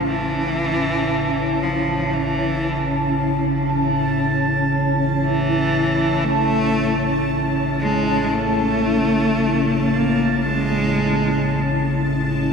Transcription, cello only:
0.06 E3
1.62 F3
2.13 E3
5.23 E3
6.24 A3
7.81 G#3
8.34 A3
9.93 A#3
10.44 G#3

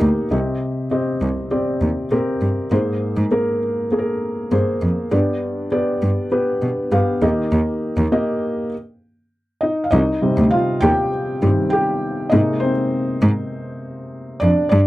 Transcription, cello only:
0.01 D2
0.31 C2
1.21 C2
1.81 D#2
2.11 A#2
2.41 G2
2.71 G#2
3.17 G#2
4.52 G2
4.82 F2
5.12 G2
6.02 G2
6.62 B2
6.92 G2
7.22 D#2
7.52 D#2
7.97 D#2
9.92 C2
10.37 D2
10.83 D#2
11.43 G2
12.32 G#2
13.22 G#2
14.42 F2
14.72 G2

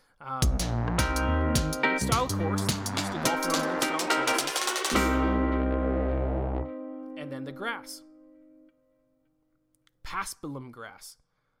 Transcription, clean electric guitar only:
0.98 C4 D#4 G4 A#4
1.83 C4 D#4 G4 A#4
3.25 C4 D#4 G4 A#4
3.82 C4 D#4 G4 A#4
4.10 C4 D#4 G4 A#4
4.27 C4 D#4 G4 A#4
4.95 C4 D#4 G4 A#4

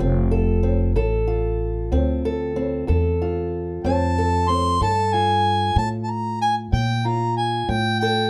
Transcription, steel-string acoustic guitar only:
Already playing: F4 A4
0.00 D2 C4
0.31 A4
0.63 C4
0.96 D2 A4
1.27 F4
1.92 D2 C4
2.25 A4
2.56 C4
2.87 D2 A4
3.22 F4
3.85 D2 C4
4.18 A4
4.49 C4
4.81 G2 A4
5.14 F4
5.77 G2
6.72 G2
7.05 F4
7.69 G2
8.02 A4

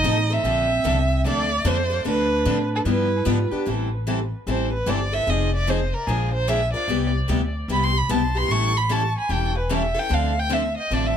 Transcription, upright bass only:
0.03 A1
0.43 A#1
0.85 C2
1.25 D2
1.64 F2
2.05 D2
2.46 A2
2.85 G2
3.26 G#2
3.52 muted upright bass stroke
3.67 A1
4.47 A1
4.86 G1
5.27 F1
6.07 A#1
6.88 C2
7.29 D2
7.68 C2
8.09 B1
8.49 A1
9.29 E1
10.10 D2
10.90 A1

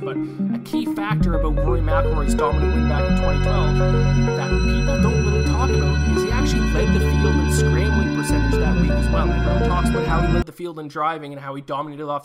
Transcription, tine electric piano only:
0.02 G4
0.16 D#4
0.39 G3
0.50 A#3
0.73 D#4
0.86 D#4
0.97 D#4
1.10 D#3
1.21 F#3
1.34 C#5
1.57 C#5
1.68 F#4
1.91 C#5
2.05 A#4
2.28 A#3
2.39 A#4
2.62 F#4
2.75 A#3
2.99 C#5
3.09 F#3
3.23 C#5
3.46 C#5
3.57 F#4
3.80 C#5
3.93 A#4
4.17 A#3
4.28 A#4
4.51 F#4
4.64 A#3
4.88 C#5
4.98 F#3
5.12 A4
5.35 A4
5.46 D4
5.69 A4
5.83 F#4
6.06 A3
6.17 F#4
6.40 D4
6.53 A3
6.77 A4
6.87 F#3
7.01 A4
7.24 A4
7.35 D4
7.58 A4
7.71 F#4
7.95 A3
8.05 D4
8.29 D4
8.42 C#4
8.53 A4
8.66 F#3
8.76 F3
8.90 D5
9.13 D5
9.24 F4
9.47 D5
9.60 A#4
9.84 A#3
9.94 A#4
10.18 F4
10.31 A#3

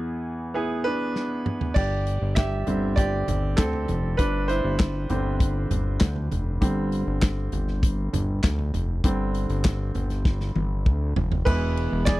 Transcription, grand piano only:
Already playing: E2 E3 B3 E4 G#4
0.54 B3 E4 G#4
0.84 D4 B4
1.74 G4 D5
2.35 G4 E5
2.66 D3 G3 C4
2.96 G4 D5
3.57 C4 A4
4.17 D4 B4
4.48 E4 C5
5.09 D3 G3 C4
6.61 D3 G3 C4
9.04 D3 G3 C4
11.45 E3 G#3 B3 E4 B4
12.05 G#4 D5

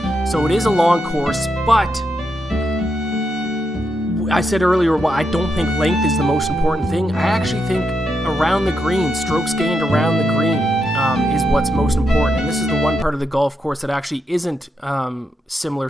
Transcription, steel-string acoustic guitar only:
0.04 C3 G3 C4 E4
0.65 E3 G3
0.96 E4
1.27 C3
1.89 B2
2.19 C3
2.50 D2 A3 D4 F#4
3.12 D3 A3
3.44 F#4
3.74 A2 D4
4.36 D3
4.97 D2 F#4
5.28 D3
5.60 A3
5.90 D4
6.20 E2 G4
6.51 E3
7.13 B3
7.44 B2 F#4
7.75 D3
8.07 B3
8.37 D4
8.67 D2 F#4
8.98 D3
9.29 A3
9.60 C4
9.91 A2 E3 A3 C4 E4
10.22 E3
10.52 G2
10.83 A2
11.14 B2 D3 A3 B3 G4
11.45 D3
11.77 A3
12.08 B3
12.36 D2 E4
12.50 F#4
12.66 D3
12.98 A3

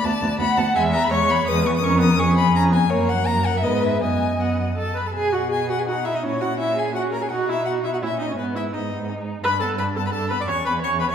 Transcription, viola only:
0.04 B3
0.22 B3
0.40 B3
0.57 B3
0.75 G#3
0.93 B3
1.11 G#3
1.29 B3
1.46 G#3
1.65 B3
1.82 C#4
1.99 B3
2.16 C#4
2.35 B3
2.53 C#4
2.71 B3
2.89 A#3
3.25 A#3
3.62 B3
4.00 B3
4.40 B3
4.77 A4
4.95 B4
5.06 A4
5.14 G#4
5.33 F#4
5.51 G#4
5.69 F#4
5.79 G#4
5.88 F#4
6.05 E4
6.14 D#4
6.23 C#4
6.41 F#4
6.59 E4
6.77 G#4
6.95 F#4
7.12 A#4
7.22 G#4
7.30 F#4
7.49 E4
7.66 F#4
7.85 E4
7.93 F#4
8.02 E4
8.20 D#4
8.29 C#4
8.37 B3
8.55 E4
8.73 D#4
9.44 B4
9.61 A4
9.78 B4
9.96 A4
10.06 B4
10.15 A4
10.31 B4
10.40 D5
10.48 C#5
10.66 B4
10.82 C#5
11.00 B4
11.08 C#5

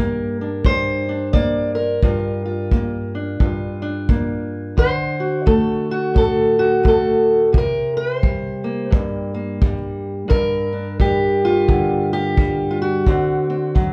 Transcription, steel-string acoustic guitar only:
Already playing: G2 A#3 A#4
0.41 D4
0.66 G2 C5
1.09 D4
1.33 A#3 D5
1.75 A#4
2.03 G2 F4
2.46 F4
2.73 A#3
3.15 D4
3.40 G2 F4
3.82 D4
4.10 A#3
4.77 D3 C5
5.20 F#4
5.46 A3 A4
5.91 F#4
6.14 A2 A4
6.59 F#4
6.83 A3
6.88 A4
7.53 C3
7.58 A#4
7.97 B4
8.17 C5
8.23 G3
8.64 A#3
8.87 G2 B4
9.00 A#4
9.34 A#3
9.62 G3
10.28 G2 A#4
10.73 D4
11.00 G3 G4
11.45 F4
11.68 D3
12.13 G4
12.39 G3
12.71 F4
12.82 F#4
13.08 D3 C4
13.50 C4
13.75 F#3

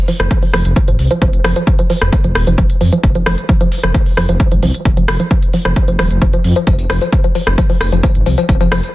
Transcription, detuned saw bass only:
0.20 F1
0.54 F1
0.65 F1
0.88 G#1
0.99 C2
1.22 F1
1.44 F1
2.02 F1
2.24 F1
2.35 D#1
2.47 F1
2.58 F1
2.81 F2
3.03 F1
3.26 F1
3.84 F1
4.17 F1
4.29 F1
4.52 G#1
4.63 C2
4.85 F1
5.08 F1
5.65 F1
5.88 F1
5.99 D#1
6.11 F1
6.22 F1
6.45 F2
6.67 F1
6.90 F1
7.47 F1
7.81 F1
7.92 F1
8.15 G#1
8.26 C2
8.49 F1
8.72 F1

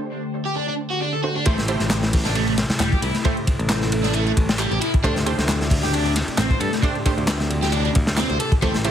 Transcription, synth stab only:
Already playing: A3 D4 G4 C5
1.23 A3 D4 G4 C5
1.46 A3 E4 G4 C5
1.68 A3 E4 G4 C5
3.25 A3 E4 G4 C5
5.04 A3 D4 G4 C5
5.26 A3 D4 G4 C5
6.83 A3 D4 G4 C5
7.06 A3 D4 G4 C5
8.62 A3 E4 G4 C5
8.85 A3 E4 G4 C5

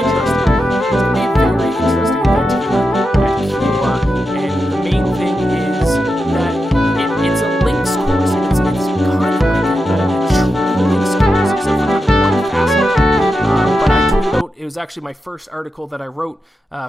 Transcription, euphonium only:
0.01 A3
0.25 A3
0.46 G3
0.69 G3
0.91 G3
1.14 G3
1.37 A3
1.58 A3
1.80 A3
2.02 A3
2.26 G3
2.47 G3
2.71 G3
2.93 G3
3.15 G3
3.39 G3
3.61 G3
3.82 G3
4.04 F#3
4.26 F#3
4.49 F#3
4.71 F#3
4.93 F#3
5.16 F#3
5.38 F#3
5.58 F#3
5.80 E3
6.04 E3
6.26 E3
6.47 E3
6.70 E3
6.93 E3
7.13 E3
7.38 E3
7.59 F#3
7.82 F#3
8.04 F#3
8.28 F#3
8.48 F#3
8.71 F#3
8.97 F#3
9.18 F#3
9.39 E3
9.62 E3
9.86 E3
10.09 E3
10.30 F#3
10.53 F#3
10.74 F#3
10.96 F#3
11.42 G3
11.86 G3
12.31 G3
12.76 G3
13.20 F#3
13.65 F#3
14.10 F#3

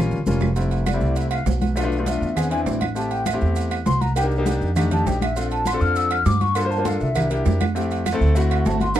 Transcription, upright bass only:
0.11 G1
0.27 F1
1.01 C2
1.46 B1
2.21 E2
2.66 A1
3.42 E2
3.87 C2
4.61 F2
5.06 A#1
5.81 F2
6.26 G2
7.01 C2
7.46 F2
8.21 D2
8.66 G1

